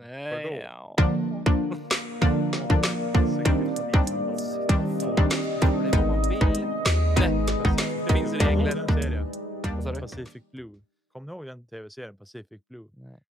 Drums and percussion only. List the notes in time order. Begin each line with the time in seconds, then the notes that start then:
0.98 kick
1.46 kick
1.91 snare, clap
2.22 kick
2.53 snare
2.70 kick
2.83 snare, clap
3.15 kick
3.45 kick, closed hi-hat
3.76 closed hi-hat
3.94 kick
4.07 closed hi-hat
4.38 closed hi-hat
4.69 kick, closed hi-hat
5.00 closed hi-hat
5.17 kick
5.31 snare, clap, closed hi-hat
5.62 kick, closed hi-hat
5.93 kick, closed hi-hat
6.24 closed hi-hat
6.41 kick
6.55 closed hi-hat
6.86 snare, clap, closed hi-hat
7.17 kick, closed hi-hat
7.47 snare, closed hi-hat
7.65 kick
7.78 snare, clap, closed hi-hat
8.09 kick, closed hi-hat
8.40 kick, closed hi-hat
8.71 closed hi-hat
8.88 kick
9.02 closed hi-hat
9.33 closed hi-hat
9.64 kick, closed hi-hat
9.95 closed hi-hat
10.12 kick, cross-stick
10.26 snare, clap, closed hi-hat
10.57 kick, closed hi-hat
10.74 snare